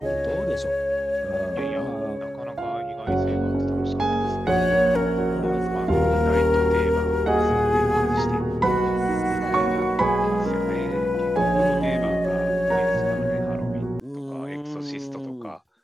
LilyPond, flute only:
\new Staff \with { instrumentName = "Flute" } { \time 6/8 \key fis \major \tempo 4. = 43 cis''2~ cis''8 r8 | r4. cis''8 ais'8 fis'8 | ais'4. gis'4. | fis'4. gis'8 ais'8 b'8 |
cis''8 dis''8 cis''4. r8 | }